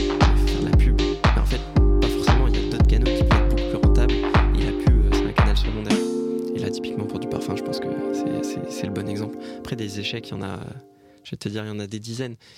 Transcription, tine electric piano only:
0.00 0.96 D4 loud
0.00 0.96 F4 medium
0.00 0.97 G4 loud
0.99 1.11 D4 medium
0.99 1.11 F4 medium
0.99 1.11 G4 loud
1.76 3.03 D4 loud
1.76 3.03 F4 medium
1.76 3.04 G4 loud
3.05 3.80 D4 medium
3.05 3.81 F4 medium
3.05 3.81 C5 medium
3.83 5.10 D4 medium
3.83 5.10 F4 medium
3.83 5.10 G4 loud
5.12 5.25 D4 medium
5.12 5.25 F4 medium
5.12 5.25 G4 loud
5.89 10.21 A#3 medium
5.89 10.22 C4 medium
5.89 10.23 F4 medium
5.89 10.23 A4 medium

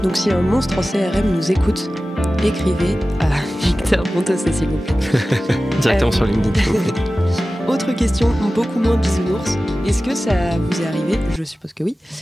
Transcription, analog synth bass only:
0.30 0.85 F1 loud
1.13 1.30 F1 medium
1.55 1.71 D2 loud
2.18 2.50 D2 loud
2.59 2.75 D2 medium
2.80 2.96 G1 medium
3.01 3.17 G1 loud
3.63 3.80 F1 medium
3.84 4.00 A#1 medium
4.47 4.79 G1 medium
4.89 5.05 C2 loud
5.51 5.83 C2 loud
5.93 6.09 C2 medium
6.13 6.30 F1 medium
6.34 6.50 F1 loud
7.17 7.34 F2 loud
8.01 8.17 C2 loud
8.22 8.38 D2 loud
8.85 9.17 D2 loud
9.26 9.42 D2 loud
9.46 9.63 G1 medium
9.68 9.84 G1 loud
10.30 10.46 F1 medium
10.51 10.67 A#1 medium
11.13 11.36 G1 medium

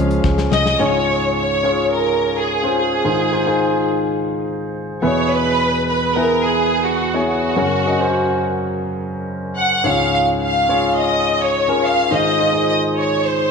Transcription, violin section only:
0.52 0.78 D#5 medium
0.80 1.36 C#5 medium
1.37 1.90 C#5 medium
1.95 2.33 A#4 medium
2.36 2.78 G#4 medium
2.80 3.88 G#4 medium
5.04 5.30 C#5 medium
5.32 5.88 B4 medium
5.89 6.15 B4 medium
6.15 6.44 A#4 medium
6.45 6.87 G#4 medium
6.86 7.28 F#4 medium
7.29 8.39 F#4 medium
9.58 9.84 F#5 medium
9.87 10.14 F5 medium
10.15 10.27 F5 medium
10.43 10.95 F5 medium
10.99 11.41 D#5 medium
11.42 11.84 C#5 medium
11.84 12.12 F5 medium
12.13 12.68 D#5 medium
12.69 12.82 D#5 medium
12.98 13.24 C#5 medium
13.25 13.51 C5 medium

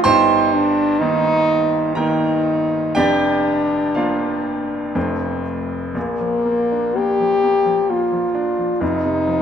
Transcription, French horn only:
0.04 0.55 D#4 medium
0.53 1.01 D4 medium
0.99 1.95 D#4 loud
1.96 2.97 D#4 medium
2.96 5.45 D4 medium
5.94 6.97 A#3 medium
6.96 7.91 G4 loud
7.89 8.83 F4 medium
8.81 9.42 D#4 medium

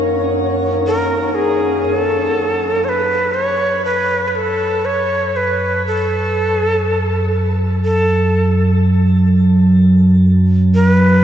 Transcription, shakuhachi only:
0.87 1.36 A#4 medium
1.35 1.85 G#4 medium
1.85 1.98 G#4 medium
1.98 2.86 A4 medium
2.84 2.90 C#5 medium
2.89 3.36 B4 medium
3.34 3.85 C#5 medium
3.85 4.28 B4 medium
4.28 4.37 B4 medium
4.35 4.87 A4 medium
4.85 5.38 C#5 medium
5.36 5.85 B4 medium
5.87 7.52 A4 medium
7.85 8.77 A4 medium
10.75 10.89 A#4 medium
10.89 11.23 B4 medium

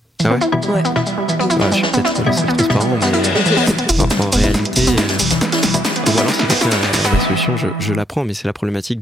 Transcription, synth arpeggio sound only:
0.20 0.25 E3 medium
0.31 0.35 B3 loud
0.41 0.44 E4 loud
0.52 0.57 G3 medium
0.63 0.70 G3 medium
0.74 0.79 E3 medium
0.85 0.90 B3 loud
0.96 0.99 E4 loud
1.06 1.11 G3 medium
1.18 1.25 G3 medium
1.28 1.33 E3 medium
1.39 1.44 B3 loud
1.50 1.53 E4 loud
1.61 1.66 G3 medium
1.72 1.79 G3 medium
1.83 1.88 E3 medium
1.94 1.98 B3 loud
2.05 2.07 E4 loud
2.15 2.20 G3 medium
2.26 2.33 G3 medium
2.37 2.42 E3 medium
2.48 2.53 B3 loud
2.59 2.62 E4 loud
2.70 2.75 G3 medium
2.80 2.88 G3 medium
2.92 2.96 E3 medium
3.02 3.07 B3 loud
3.13 3.16 E4 loud
3.24 3.29 G3 medium
3.35 3.42 G3 medium
3.46 3.51 E3 medium
3.57 3.61 B3 loud
3.67 3.72 E3 medium
3.78 3.83 B3 loud
3.89 3.92 E4 loud
4.00 4.05 G3 medium
4.11 4.18 G3 medium
4.22 4.27 E3 medium
4.33 4.38 B3 loud
4.44 4.47 E4 loud
4.54 4.59 G3 medium
4.65 4.73 G3 medium
4.76 4.81 E3 medium
4.87 4.92 B3 loud
4.98 5.01 E4 loud
5.09 5.14 G3 medium
5.20 5.27 G3 medium
5.31 5.35 E3 medium
5.41 5.46 B3 loud
5.53 5.55 E4 loud
5.63 5.68 G3 medium
5.74 5.81 G3 medium
5.85 5.90 E3 medium
5.96 6.01 B3 loud
6.07 6.10 E4 loud
6.18 6.22 G3 medium
6.28 6.36 G3 medium
6.39 6.44 E3 medium
6.50 6.55 B3 loud
6.61 6.64 E4 loud
6.72 6.77 G3 medium
6.83 6.90 G3 medium
6.94 6.98 E3 medium
7.05 7.09 B3 loud

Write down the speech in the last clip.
Ah ouais? Ouais. Je suis euh, peut-être le seul transparent, mais euh, en, réalité, euh, ou alors si quelqu'un a la, solution, je, je la prends, mais c'est la problématique